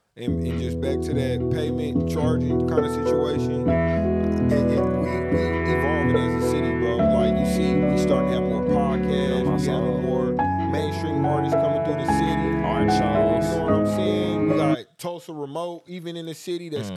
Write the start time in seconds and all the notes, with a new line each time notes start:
0.27 E2
0.57 B3
0.85 E4 F#4
1.12 B2
1.40 E4 F#4
1.68 B3
1.95 E2
2.22 B2
2.50 E4 F#4
2.77 B3 A4
3.06 E4 F#4 B4
3.36 B2
3.66 E2 E3 B3 F#4 B4 E5
3.85 E4
3.96 G#3
4.04 F#4
4.23 E4
4.41 B2
4.51 D5
4.59 E4
4.77 F#3 F#4 C#5
4.95 E4
5.06 E3
5.13 F#4
5.32 E2 B4
5.50 E4
5.68 F#4
5.86 E4
6.04 B2
6.14 A4
6.23 E4
6.41 E3 F#4 B4
6.61 E4
6.80 F#4
6.98 D2 F#3 B3 F#4 B4 E5
7.18 F#4
7.37 B3
7.55 F#4
7.74 D3
7.83 D5
7.92 F#4
8.10 B3 C#5
8.29 F#4
8.48 B3
8.66 D2 F#3 B4
8.86 F#4
9.05 B3
9.25 F#4
9.44 D3
9.63 F#4
9.82 B3
10.01 F#4
10.20 B3
10.39 F#2 E3 C#4 E4 A4 G#5
10.58 E4
10.77 A4
10.97 E4
11.15 C#3
11.24 F#5
11.34 E4
11.52 A4 E5
11.71 E4
11.89 A4
12.07 C#2 B3 G#4 G#5
12.26 E4
12.44 G#4
12.62 E4
12.80 G#2
12.88 F#5
12.98 E4
13.15 G#4 E5
13.34 E4
13.52 G#4
13.68 G#2 D#3 D#4 D#5
13.88 D#4
14.05 G#4
14.23 D#4
14.42 D#3
14.50 C#5
14.61 D#4